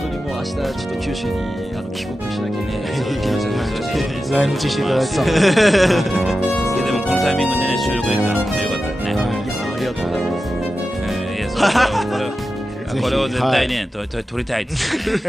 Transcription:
Already playing: F2 F3 G#3
0.10 F3 G#3 C#4 F5, snare
0.26 F#2 D#3 A#3 D#5, concert bass drum, snare
0.43 A#3 D#4 C#5
0.58 A#3 D#4 C5, snare
0.74 F#2 A#4, concert bass drum, snare
0.91 A#3 D#4, snare
1.07 A#3 D#4 G#4, snare
1.23 F#2 A#4, concert bass drum, snare
1.40 A#3 D#4
1.56 A#3 D#4, snare
1.72 F#2, concert bass drum, snare
1.88 A#3 D#4
2.03 A#3 D#4 F#4, snare
2.20 G#2 F#3 G#3 G#4, concert bass drum, snare, crash
2.36 G#3 A#3 F#4
2.52 G#3 A#3 F#4 C5, snare
2.68 D#2, concert bass drum, snare
2.85 G#3 A#3 F#4 A#4, snare
3.01 G#3 A#3 F#4 C5, snare
3.17 G#2, concert bass drum, snare
3.33 G#3 A#3 F#4 C#5
3.49 G#3 A#3 F#4, snare
3.66 D#2 C5, concert bass drum, snare
3.81 G#3 A#3 F#4 F5
3.98 G#3 A#3 F#4 D#5, snare
4.14 C#2 F3 G#3 C#5, concert bass drum, snare
4.30 G#3 C#4 F4 C5
4.46 G#3 C#4 F4 A#4, snare
4.62 G#1 G#4, concert bass drum, snare
4.79 G#3 C#4 F4, snare
4.94 G#3 C#4 F4 F#4, snare
5.10 C#2 G#4, concert bass drum, snare
5.27 G#3 C#4 F4
5.43 G#3 C#4 F4
5.60 G#1, concert bass drum, snare
5.76 G#3 C#4 F4
5.91 G#3 C#4 F4 C#5
6.07 F#2 F#3 A#3 C#5, concert bass drum, snare, crash
6.24 A#3 C#4 F#4 C5
6.40 A#3 C#4 F#4 C#5, snare
6.58 C#2, concert bass drum, snare
6.73 A#3 C#4 F#4, snare
6.90 A#3 C#4 F#4, snare
7.05 F#2 F#5, concert bass drum, snare
7.22 A#3 C#4 F#4
7.37 A#3 C#4 F#4 A#5, snare
7.54 C#2, concert bass drum, snare
7.69 A#3 C#4 F#4
7.86 A#3 C#4 F#4, snare
8.02 G#2 D#3 C4 G#5, concert bass drum, snare
8.17 G#3 C4 D#4 F#5
8.34 G#3 C4 D#4 F5, snare
8.50 D#2 D#5, concert bass drum, snare
8.66 G#3 C4 D#4, snare
8.82 G#3 C4 D#4 F#5, snare
8.98 G#2 F5, concert bass drum, snare
9.15 G#3 C4 D#4 D#5
9.31 G#3 C4 D#4 C5, snare
9.48 D#2 F5, concert bass drum, snare
9.63 G#3 C4 D#4 D#5
9.80 G#3 C4 D#4 G#4, snare
9.95 F2 F3 G#3 A#4, concert bass drum, snare, crash
10.12 G#3 C#4 G#4
10.28 G#3 C#4 G#4 C#5, snare
10.44 F2, concert bass drum, snare
10.61 G#3 C#4 G#4 C5, snare
10.76 G#3 C#4 G#4 C#5, snare
10.92 F#2 F#3 A#3, concert bass drum, snare
11.09 A#3 C#4 F#4 D#5
11.25 A#3 C#4 F#4 C#5, snare
11.41 C#2 C5, concert bass drum, snare
11.57 A#3 C#4 F#4 A#4
11.73 A#3 C#4 F#4 A#4, snare
11.89 G#2 F3 C#4 G#4, concert bass drum, snare
12.07 G#3 C#4 F4
12.22 G#3 C#4 F4, snare
12.38 G#2, concert bass drum, snare
12.55 G#3 C#4 F4, snare
12.71 G#3 C#4 F4, snare
12.87 G#2 D#3 C4, concert bass drum, snare
13.03 G#3 C4 D#4
13.19 G#3 C4 D#4
13.36 D#2, concert bass drum, snare
13.51 G#3 C4 D#4

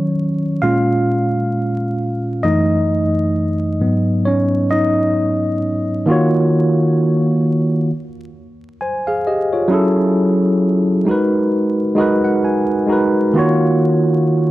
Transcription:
Already playing: D#3 F#3 C#4 C#5
0.62 A#2 G#3 C#4 F4 F5
2.43 F#2 E3 A3 D#4 D#5
3.80 G#2 F#3 B3
4.25 C#4 C#5
4.70 D#4 D#5
6.06 D#3 A#3 F4
6.10 F#4 C#5
8.81 C5 G#5
9.07 G#4 F5
9.27 G4 D#5
9.53 F4 C#5
9.68 F#3 C#4 E4
9.72 G#4 A4
11.05 G#3 D#4 F#4
11.09 A#4 B4
11.95 G#3 D#4 F#4 D#5
12.00 A#4 B4
12.25 F#5
12.45 G#5
12.86 G#3 D#4 F#4 A#5
12.91 A#4 B4
13.33 D#3 A#3 F4
13.38 F#4 C#5

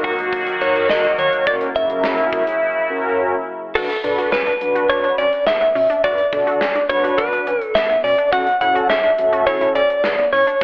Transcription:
Already playing: D#3 F#3 A#3 D#4 F#4 A#4
0.04 D#2 F#4, kick, open hi-hat
0.18 D#2, closed hi-hat
0.33 D#2, kick, closed hi-hat
0.47 closed hi-hat
0.61 D#2 D#4 F#4 A#4 C#5, closed hi-hat
0.76 closed hi-hat
0.89 D#2 D#5, snare
1.04 closed hi-hat
1.18 D#3 C#5, closed hi-hat
1.33 closed hi-hat
1.47 F#1 C#3 C#4 E4 F#4 A#4 D5, kick, closed hi-hat
1.61 closed hi-hat
1.75 F#2 E5, closed hi-hat
1.90 C#4 F#4 A#4, closed hi-hat
2.04 F#1, snare
2.18 closed hi-hat
2.33 F#1, kick, closed hi-hat
2.47 F#1, closed hi-hat
2.90 C#4 F#4 A#4
3.75 B1 D4 F#4 A4 B4, kick, crash
3.90 closed hi-hat
4.04 B2 D4 F#4 B4, closed hi-hat
4.18 F#4, closed hi-hat
4.32 B1 C#4 B4, snare
4.47 D4, closed hi-hat
4.61 B1 D4 F#4 B4, closed hi-hat
4.75 B1 F#4, closed hi-hat
4.90 B1 D4 C#5, kick, closed hi-hat
5.04 D4, closed hi-hat
5.18 B1 C#4 D5, closed hi-hat
5.33 closed hi-hat
5.47 B1 B3 E5, snare
5.61 B3, closed hi-hat
5.75 B2 C#4, open hi-hat
5.90 D4, closed hi-hat
6.04 B1 D4 F#4 B4 D5, kick, closed hi-hat
6.18 closed hi-hat
6.33 B2 D4 F#4 A4, kick, closed hi-hat
6.47 F#4, closed hi-hat
6.61 B1 C#4, snare
6.75 D4, closed hi-hat
6.89 B1 D4 F#4 B4 C#5, kick, closed hi-hat
7.04 B1 F#4, closed hi-hat
7.18 B1 D4 B4, kick, closed hi-hat
7.33 D4, closed hi-hat
7.47 B1 C#4, closed hi-hat
7.61 A4, closed hi-hat
7.75 B1 B3 E5, snare
7.90 B3, closed hi-hat
8.04 B2 C#4 D5, open hi-hat
8.18 D4, closed hi-hat
8.32 A1 C#4 F#4 A4 F#5, kick, closed hi-hat
8.47 closed hi-hat
8.61 A2 C#4 E4 F#4 A4 F#5, closed hi-hat
8.75 F#4, closed hi-hat
8.89 A1 C#4 E5, snare
9.04 D4, closed hi-hat
9.18 A1 C#4 F#4 A4, closed hi-hat
9.32 A1 F#4, closed hi-hat
9.47 A1 E4 C#5, kick, closed hi-hat
9.61 E4, closed hi-hat
9.75 A1 C#4 D5, closed hi-hat
9.90 closed hi-hat
10.04 A1 B3, snare
10.18 B3, closed hi-hat
10.33 A2 C#4 C#5, open hi-hat
10.47 D4, closed hi-hat

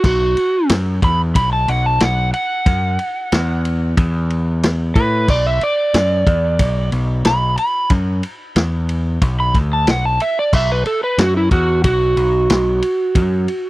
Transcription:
0.04 B1 F#4, kick, crash
0.37 ride
0.69 F#2, snare, ride
1.02 E2 B5, kick, ride
1.35 B1 B5, kick, ride
1.53 A5
1.68 B1 F#5, ride
1.86 A5
2.00 B1 F#5, snare, ride
2.34 F#5, ride
2.66 F#2, kick, ride
2.99 ride
3.32 E2, snare, ride
3.65 ride
3.97 E2, kick, ride
4.30 ride
4.63 snare, ride
4.95 A2 B4, kick, ride
5.28 B1 D5, kick, crash
5.47 E5
5.61 D5, ride
5.94 F#2, snare, ride
6.26 E2, kick, ride
6.59 B1, kick, ride
6.92 B1, ride
7.25 B1 B5, snare, ride
7.58 B5, ride
7.90 F#2, kick, ride
8.23 ride
8.56 E2, snare, ride
8.89 ride
9.22 B1, kick, ride
9.40 B5
9.55 D2, kick, ride
9.73 A5
9.87 B1 F#5, snare, ride
10.05 A5
10.20 E5, ride
10.39 D5
10.53 B1 E5, kick, crash
10.72 B4
10.86 A4, muted picked electric bass stroke, ride
11.04 B4
11.18 F#2 F#4, snare, ride
11.37 E4
11.51 E2 F#4, kick, ride
11.84 B1 F#4, kick, ride
12.16 B1, ride
12.50 B1, snare, ride
12.82 ride
13.15 F#2, kick, ride
13.48 ride

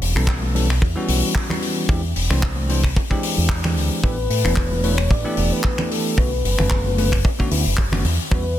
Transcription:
0.01 E1, open hi-hat
0.15 B1 E3 G3 B3 C#4 A4, finger snap
0.27 kick, clap
0.43 high conga
0.54 E3 G3 B3 C#4 A4, open hi-hat, high conga
0.70 finger snap
0.82 E2, kick
0.96 E3 G3 B3 C#4 F#4
1.08 B1, open hi-hat
1.35 kick, clap
1.49 E3 G3 B3 C#4 F#4, finger snap, low conga
1.62 open hi-hat
1.89 E2 E3 G#3 C4 D4 G4, kick
2.16 E1, open hi-hat
2.30 C2 E3 G#3 C4 D4 C5, finger snap
2.43 kick, clap
2.56 high conga
2.69 E3 G#3 C4 D4 C5, open hi-hat, high conga
2.84 finger snap, kick
2.97 kick
3.10 E3 G#3 C4 D4 G4, kick
3.23 open hi-hat
3.38 E2
3.49 kick, clap
3.64 E3 G#3 C4 D4 G4, finger snap, low conga
3.76 D2, open hi-hat
4.03 A1 E3 A3 B3 D4 G4 B4, kick
4.30 A2, open hi-hat
4.44 E1 E3 A3 B3 D4 B4, finger snap
4.56 kick, clap
4.72 high conga
4.83 E3 A3 B3 D4 B4 C#5, open hi-hat, high conga
4.98 finger snap
5.11 A1 D5, kick
5.25 E3 A3 B3 D4 G4
5.37 E1, open hi-hat
5.52 B4
5.63 kick, clap
5.78 E3 A3 B3 D4 G4, finger snap, low conga
5.91 A4, open hi-hat
6.17 B1 D3 A3 B3 C#4 F#4 B4, kick
6.44 F#1, open hi-hat
6.58 F#1 D3 A3 B3 C#4 B4, finger snap, low conga
6.70 kick, clap
6.86 high conga
6.98 D3 A3 B3 C#4 B4, open hi-hat, high conga
7.12 finger snap, kick
7.25 kick
7.39 D3 A3 B3 C#4 F#4, kick
7.51 D2 D3 A3 B3 C#4 E4, open hi-hat
7.66 F#1
7.77 kick, clap
7.92 D3 A3 B3 C#4 F#4, finger snap, low conga
8.04 E2, open hi-hat, low conga
8.31 E2 E3 G3 B3 C#4 F#4 B4, kick

